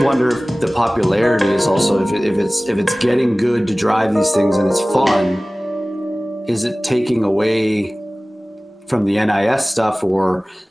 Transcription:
Already playing: fm electric piano C3 F3 D4 D#4 A#4
0.12 closed hi-hat
0.31 closed hi-hat
0.48 kick, closed hi-hat
0.67 closed hi-hat
0.87 closed hi-hat
1.03 kick, closed hi-hat
1.23 fm electric piano A#4 D#5
1.39 fm electric piano G4 C5, cross-stick, closed hi-hat
1.59 fm electric piano F4 A#4, closed hi-hat
1.75 fm electric piano G#3 C4 F4 A#4, kick, closed hi-hat
2.87 cross-stick
4.15 fm electric piano A#4 D#5
4.34 fm electric piano G#4 D5
4.52 fm electric piano G4 C5
4.70 fm electric piano F4 A#4
4.89 fm electric piano D#4 G#4
5.03 fm electric piano G3 D#4, snare, floor tom
5.08 fm electric piano F4 D5

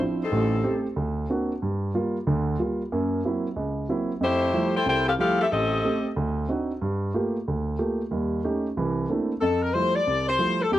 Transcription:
0.00 grand piano F3 C4 D4 E4
0.23 saxophone section G3 C4 D#4 A4
0.32 grand piano A1 A2
0.64 grand piano A3 C4 G4
0.96 grand piano D2
1.30 grand piano A#3 C4 D4 F#4
1.62 grand piano G2
1.94 grand piano G3 A#3 F4
2.27 grand piano D2 D3
2.59 grand piano G3 A#3 F4
2.92 grand piano F#2 A#3
3.25 grand piano F#3 A#3 C4 E4
3.56 grand piano C#2
3.89 grand piano F#3 A#3 C4 E4
4.21 grand piano F2, saxophone section A3 E4 G4 C5
4.54 grand piano F3 G3 A3 E4
4.76 saxophone section E4 A4 C5 G5
4.86 grand piano C2, saxophone section E4 A4 C5 G5
5.08 saxophone section C4 G4 A4 F5
5.19 grand piano F3 G3 A3 E4, saxophone section C4 G4 A4 F5
5.41 saxophone section C4 G4 A4 E5
5.51 grand piano A1, saxophone section C4 G4 A4 D#5
5.84 grand piano A3 C4 G4
6.16 grand piano D2
6.49 grand piano C4 D4 D#4 F#4
6.81 grand piano G2
7.14 grand piano A3 A#3 F4 G4
7.48 grand piano D2
7.79 grand piano A3 A#3 F4 G4
8.11 grand piano D#2 G3
8.44 grand piano A3 C#4 D#4 G4
8.77 grand piano C2 E3
9.10 grand piano A3 A#3 C4 D4 E4
9.41 grand piano F2, saxophone section A4
9.63 saxophone section A#4
9.74 grand piano F3 G3 A3 E4, saxophone section C5
9.95 saxophone section D5
10.07 grand piano C2
10.29 saxophone section C5
10.39 grand piano F3 G3 A3 E4
10.62 saxophone section A4
10.72 grand piano E2, saxophone section G4

